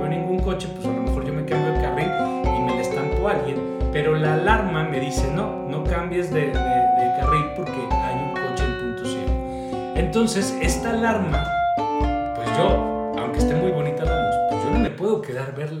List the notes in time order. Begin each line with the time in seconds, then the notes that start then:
Already playing: D2 F#3 C4 F#4
0.38 D2, kick
0.84 C4
1.07 D2, kick
1.51 F#4 A5
1.75 D2, kick
2.01 F5
2.19 C4
2.25 C5
2.44 D2 F#3 A4, kick
2.69 C5
2.91 A4
3.11 D2, kick
3.56 C4
3.81 D2, kick
4.25 F#4
4.49 D2, kick
4.94 C4
5.17 D2 F#3, kick
5.85 D2, kick
6.31 C4
6.54 D2 F#5, kick
6.99 F#4
7.22 D2 D5, kick
7.66 C4 B4
7.91 D2 F#3 A4, kick
8.36 F#4
8.59 D2 F#4, kick
9.04 C4
9.27 D2, kick
9.72 F#4
9.96 D2, kick
10.41 C4
10.64 E2, kick
11.08 F#2
11.32 G2 F5, kick
11.77 D4 A4
12.01 G2 F4, kick
12.46 A3 D4 F4
12.69 G2, kick
13.13 D4
13.37 G2 B3, kick
14.05 G2 F5, kick
14.51 D4 A4
14.73 G2 F4, kick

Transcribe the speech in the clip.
veo ningún coche, pues a lo mejor yo me cambio de carril y me le estampo a alguien, pero la alarma me dice, no, no cambies de, de carril porque hay un coche en punto ciego. Entonces, esta alarma, pues yo aunque esté muy bonita la luz, pues yo no me puedo quedar